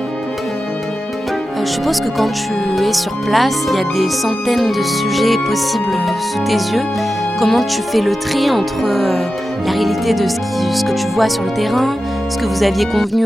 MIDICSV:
0, 0, Header, 1, 5, 480
1, 0, Start_track
1, 0, Key_signature, -5, "major"
1, 0, Tempo, 807537
1, 887, Time_signature, 4, 2, 24, 8
1, 3760, Tempo, 821918
1, 5200, Tempo, 803213
1, 7740, End_track
2, 0, Start_track
2, 0, Title_t, "Violin"
2, 0, Program_c, 0, 40
2, 0, Note_on_c, 0, 75, 59
2, 884, Note_off_c, 0, 75, 0
2, 887, Note_on_c, 0, 77, 67
2, 1359, Note_on_c, 0, 80, 69
2, 1368, Note_off_c, 0, 77, 0
2, 1836, Note_off_c, 0, 80, 0
2, 1840, Note_on_c, 0, 84, 76
2, 2321, Note_on_c, 0, 87, 68
2, 2330, Note_off_c, 0, 84, 0
2, 2801, Note_off_c, 0, 87, 0
2, 2804, Note_on_c, 0, 85, 79
2, 3278, Note_on_c, 0, 82, 78
2, 3287, Note_off_c, 0, 85, 0
2, 3761, Note_on_c, 0, 80, 75
2, 3770, Note_off_c, 0, 82, 0
2, 4716, Note_on_c, 0, 72, 69
2, 4725, Note_off_c, 0, 80, 0
2, 5196, Note_on_c, 0, 75, 63
2, 5205, Note_off_c, 0, 72, 0
2, 5674, Note_off_c, 0, 75, 0
2, 5678, Note_on_c, 0, 77, 71
2, 6144, Note_on_c, 0, 80, 68
2, 6153, Note_off_c, 0, 77, 0
2, 6619, Note_on_c, 0, 73, 67
2, 6628, Note_off_c, 0, 80, 0
2, 7105, Note_off_c, 0, 73, 0
2, 7108, Note_on_c, 0, 77, 65
2, 7591, Note_on_c, 0, 78, 73
2, 7600, Note_off_c, 0, 77, 0
2, 7740, Note_off_c, 0, 78, 0
2, 7740, End_track
3, 0, Start_track
3, 0, Title_t, "Violin"
3, 0, Program_c, 1, 40
3, 0, Note_on_c, 1, 68, 43
3, 1825, Note_off_c, 1, 68, 0
3, 1848, Note_on_c, 1, 68, 48
3, 4696, Note_off_c, 1, 68, 0
3, 4726, Note_on_c, 1, 68, 53
3, 5201, Note_on_c, 1, 66, 46
3, 5210, Note_off_c, 1, 68, 0
3, 5677, Note_off_c, 1, 66, 0
3, 5680, Note_on_c, 1, 68, 50
3, 6154, Note_on_c, 1, 72, 44
3, 6163, Note_off_c, 1, 68, 0
3, 6392, Note_off_c, 1, 72, 0
3, 6400, Note_on_c, 1, 72, 46
3, 6637, Note_on_c, 1, 70, 50
3, 6646, Note_off_c, 1, 72, 0
3, 6877, Note_on_c, 1, 68, 47
3, 6886, Note_off_c, 1, 70, 0
3, 7119, Note_off_c, 1, 68, 0
3, 7125, Note_on_c, 1, 70, 44
3, 7591, Note_off_c, 1, 70, 0
3, 7603, Note_on_c, 1, 70, 49
3, 7740, Note_off_c, 1, 70, 0
3, 7740, End_track
4, 0, Start_track
4, 0, Title_t, "Viola"
4, 0, Program_c, 2, 41
4, 40, Note_on_c, 2, 63, 38
4, 158, Note_on_c, 2, 60, 39
4, 167, Note_off_c, 2, 63, 0
4, 281, Note_on_c, 2, 56, 39
4, 290, Note_off_c, 2, 60, 0
4, 398, Note_on_c, 2, 51, 40
4, 407, Note_off_c, 2, 56, 0
4, 521, Note_on_c, 2, 56, 38
4, 529, Note_off_c, 2, 51, 0
4, 648, Note_on_c, 2, 60, 42
4, 656, Note_off_c, 2, 56, 0
4, 768, Note_on_c, 2, 63, 44
4, 777, Note_off_c, 2, 60, 0
4, 888, Note_off_c, 2, 63, 0
4, 892, Note_on_c, 2, 49, 45
4, 1011, Note_on_c, 2, 53, 40
4, 1020, Note_off_c, 2, 49, 0
4, 1130, Note_on_c, 2, 56, 42
4, 1139, Note_off_c, 2, 53, 0
4, 1248, Note_on_c, 2, 61, 42
4, 1257, Note_off_c, 2, 56, 0
4, 1369, Note_on_c, 2, 56, 45
4, 1378, Note_off_c, 2, 61, 0
4, 1495, Note_on_c, 2, 53, 40
4, 1504, Note_off_c, 2, 56, 0
4, 1613, Note_on_c, 2, 49, 42
4, 1622, Note_off_c, 2, 53, 0
4, 1731, Note_on_c, 2, 53, 41
4, 1740, Note_off_c, 2, 49, 0
4, 1851, Note_off_c, 2, 53, 0
4, 1856, Note_on_c, 2, 56, 50
4, 1976, Note_on_c, 2, 60, 42
4, 1985, Note_off_c, 2, 56, 0
4, 2099, Note_on_c, 2, 63, 42
4, 2108, Note_off_c, 2, 60, 0
4, 2215, Note_on_c, 2, 66, 42
4, 2224, Note_off_c, 2, 63, 0
4, 2334, Note_on_c, 2, 63, 47
4, 2343, Note_off_c, 2, 66, 0
4, 2458, Note_on_c, 2, 60, 43
4, 2467, Note_off_c, 2, 63, 0
4, 2578, Note_on_c, 2, 56, 45
4, 2587, Note_off_c, 2, 60, 0
4, 2698, Note_on_c, 2, 60, 47
4, 2707, Note_off_c, 2, 56, 0
4, 2813, Note_off_c, 2, 60, 0
4, 2816, Note_on_c, 2, 53, 44
4, 2928, Note_on_c, 2, 56, 40
4, 2937, Note_off_c, 2, 53, 0
4, 3046, Note_on_c, 2, 61, 42
4, 3055, Note_off_c, 2, 56, 0
4, 3164, Note_on_c, 2, 65, 41
4, 3173, Note_off_c, 2, 61, 0
4, 3286, Note_on_c, 2, 61, 46
4, 3295, Note_off_c, 2, 65, 0
4, 3406, Note_on_c, 2, 56, 41
4, 3415, Note_off_c, 2, 61, 0
4, 3522, Note_on_c, 2, 53, 44
4, 3530, Note_off_c, 2, 56, 0
4, 3641, Note_on_c, 2, 56, 41
4, 3650, Note_off_c, 2, 53, 0
4, 3760, Note_off_c, 2, 56, 0
4, 3763, Note_on_c, 2, 61, 53
4, 3877, Note_on_c, 2, 65, 45
4, 3886, Note_off_c, 2, 61, 0
4, 4001, Note_on_c, 2, 61, 43
4, 4010, Note_off_c, 2, 65, 0
4, 4123, Note_on_c, 2, 56, 42
4, 4131, Note_off_c, 2, 61, 0
4, 4241, Note_on_c, 2, 53, 47
4, 4250, Note_off_c, 2, 56, 0
4, 4360, Note_on_c, 2, 56, 48
4, 4369, Note_off_c, 2, 53, 0
4, 4481, Note_on_c, 2, 61, 49
4, 4490, Note_off_c, 2, 56, 0
4, 4603, Note_on_c, 2, 65, 47
4, 4612, Note_off_c, 2, 61, 0
4, 4714, Note_off_c, 2, 65, 0
4, 4717, Note_on_c, 2, 63, 49
4, 5199, Note_on_c, 2, 60, 52
4, 5207, Note_off_c, 2, 63, 0
4, 5435, Note_off_c, 2, 60, 0
4, 5438, Note_on_c, 2, 60, 49
4, 5678, Note_on_c, 2, 63, 57
4, 5687, Note_off_c, 2, 60, 0
4, 5918, Note_on_c, 2, 58, 47
4, 5927, Note_off_c, 2, 63, 0
4, 6152, Note_on_c, 2, 60, 50
4, 6161, Note_off_c, 2, 58, 0
4, 6628, Note_off_c, 2, 60, 0
4, 6632, Note_on_c, 2, 61, 44
4, 7108, Note_off_c, 2, 61, 0
4, 7117, Note_on_c, 2, 61, 46
4, 7595, Note_on_c, 2, 58, 47
4, 7604, Note_off_c, 2, 61, 0
4, 7740, Note_off_c, 2, 58, 0
4, 7740, End_track
5, 0, Start_track
5, 0, Title_t, "Cello"
5, 0, Program_c, 3, 42
5, 0, Note_on_c, 3, 48, 45
5, 317, Note_off_c, 3, 48, 0
5, 887, Note_on_c, 3, 49, 48
5, 1287, Note_off_c, 3, 49, 0
5, 1849, Note_on_c, 3, 49, 50
5, 2251, Note_off_c, 3, 49, 0
5, 2814, Note_on_c, 3, 49, 56
5, 3204, Note_off_c, 3, 49, 0
5, 3761, Note_on_c, 3, 44, 53
5, 4158, Note_off_c, 3, 44, 0
5, 4721, Note_on_c, 3, 48, 50
5, 5678, Note_on_c, 3, 41, 52
5, 5687, Note_off_c, 3, 48, 0
5, 6149, Note_off_c, 3, 41, 0
5, 6153, Note_on_c, 3, 44, 52
5, 6622, Note_off_c, 3, 44, 0
5, 6630, Note_on_c, 3, 46, 49
5, 7107, Note_off_c, 3, 46, 0
5, 7113, Note_on_c, 3, 37, 50
5, 7597, Note_on_c, 3, 39, 48
5, 7606, Note_off_c, 3, 37, 0
5, 7740, Note_off_c, 3, 39, 0
5, 7740, End_track
0, 0, End_of_file